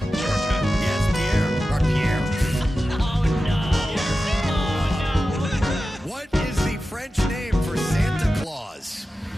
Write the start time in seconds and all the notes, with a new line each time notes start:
Already playing: B3 F#4 A#4
0.04 muted clean electric guitar stroke, shekere
0.13 D#3 B3 D#4 F#4 D#5, muted fingered electric bass stroke, snare, closed hi-hat, high conga, shekere
0.27 G#1 D#3, muted clean electric guitar stroke, closed hi-hat, shekere
0.36 muted clean electric guitar stroke, snare, closed hi-hat, high conga, shekere
0.50 F#3, muted fingered electric bass stroke, muted clean electric guitar stroke, kick, closed hi-hat, shekere
0.60 G#2 D#3 G#3 D#4 F#4 C#5, muted clean electric guitar stroke, open hi-hat, low conga, shekere
0.73 F#3, muted clean electric guitar stroke, kick, closed hi-hat, shekere
0.83 B3 F#4 C#5, muted clean electric guitar stroke, snare, closed hi-hat, shekere
0.96 G#1, muted clean electric guitar stroke, closed hi-hat, shekere
1.07 F3 F#3, muted clean electric guitar stroke, kick, snare, closed hi-hat, high conga, shekere
1.14 B4
1.21 snare, closed hi-hat, shekere
1.31 G#2 D#3 B3 D#4 F#4 A#4, kick, snare, closed hi-hat, shekere
1.46 D#3 B3 D#4, muted clean electric guitar stroke, high conga, shekere
1.57 D#3 F3, closed hi-hat, high conga, low conga, shekere
1.61 G#4
1.69 G#1 B3 D#4 F#4, closed hi-hat, shekere
1.79 D#3 B3 F#4 B4, kick, closed hi-hat, shekere
1.84 F#3 B4
1.94 muted clean electric guitar stroke, snare, low conga, shekere
2.03 G#1 D#3 B3 D#4 F#4, snare, closed hi-hat, high conga
2.08 shekere
2.17 C#3, snare, closed hi-hat, high conga
2.22 shekere
2.27 muted clean electric guitar stroke, closed hi-hat, high conga
2.32 shekere
2.41 F#1 D#3, muted clean electric guitar stroke, kick, closed hi-hat
2.47 shekere
2.52 D#3 B3 D#4 F#4, snare, open hi-hat, low conga
2.56 shekere
2.65 C#3, muted clean electric guitar stroke, kick, snare, closed hi-hat
2.69 shekere
2.76 B1 B3 F#4 C#5, muted clean electric guitar stroke, snare, closed hi-hat, shekere
2.90 muted clean electric guitar stroke, shekere
2.98 D#3, muted clean electric guitar stroke, kick, snare, closed hi-hat, high conga, shekere
3.13 G#1, snare, closed hi-hat, shekere
3.24 D#3 F3 B3 D#4 F#4 A#4, kick, closed hi-hat, shekere
3.36 D#3 D#4, muted clean electric guitar stroke, closed hi-hat, high conga, shekere
3.48 G#1 F#3, closed hi-hat, low conga, shekere
3.61 B3 D#4 F#4, snare, closed hi-hat, shekere
3.71 F#1 D#3 F3 F#3 A#3 C#4 D#4 G#4 A#4, kick, closed hi-hat, shekere
3.87 muted clean electric guitar stroke, snare, shekere
3.95 D#3 G#3 A#3 C#4 G#4 C#5, muted fingered electric bass stroke, snare, closed hi-hat, high conga, shekere
4.08 F#1 D#3, muted clean electric guitar stroke, snare, shekere
4.18 muted clean electric guitar stroke, snare, closed hi-hat, high conga, shekere
4.32 F#3, muted fingered electric bass stroke, muted clean electric guitar stroke, kick, closed hi-hat, shekere
4.42 F#2 D#3 A#3 G#4, open hi-hat, low conga, shekere
4.47 C#4 G#4
4.56 F#3, muted clean electric guitar stroke, kick, closed hi-hat, shekere
4.67 D#4 G#4 A#4, muted clean electric guitar stroke, closed hi-hat, shekere
4.80 F#1, muted clean electric guitar stroke, closed hi-hat, shekere
4.89 F3, muted clean electric guitar stroke, kick, snare, closed hi-hat, high conga, shekere
5.04 snare, closed hi-hat, shekere
5.14 F#2 D#3 A#3 C#4 D#4 G#4 A#4, kick, closed hi-hat, shekere
5.28 D#3 C#4 G#4, high conga, shekere
5.37 F3, closed hi-hat, low conga, shekere
5.52 F#1 A#3 C#4 G#4, snare, closed hi-hat, shekere
5.61 F#1 C#3 D#3 F#3 C#4 D#4 F#4 A#4, kick, snare, high conga, shekere
6.33 F#1 C#3 D#3 F#3 C#4 D#4 F#4 A#4, kick, snare, high conga, shekere
6.57 F#1 C#3 D#3 F#3 C#4 D#4 F#4 A#4, kick, snare, high conga, shekere
7.18 F#1 C#3 D#3 F#3 C#4 D#4 F#4 A#4, kick, snare, high conga, shekere
7.52 G#1 F3 B3 D#4 F#4 A#4, muted clean electric guitar stroke, kick, crash, shekere
7.66 muted clean electric guitar stroke, snare, shekere
7.75 D#3 B3 F#4 G#4, muted fingered electric bass stroke, muted clean electric guitar stroke, snare, ride bell, high conga, shekere
7.89 G#1 D#3 F4, muted clean electric guitar stroke, snare, ride bell, high conga, shekere
7.99 F#4, muted clean electric guitar stroke, kick, snare, ride bell, high conga, shekere
8.13 D#3 F4, muted fingered electric bass stroke, muted clean electric guitar stroke, shekere
8.23 G#2 D#3 B3 D#4, kick, ride bell, low conga, shekere
8.27 F#4
8.37 C#3, muted clean electric guitar stroke, snare, ride bell, shekere
8.41 C#4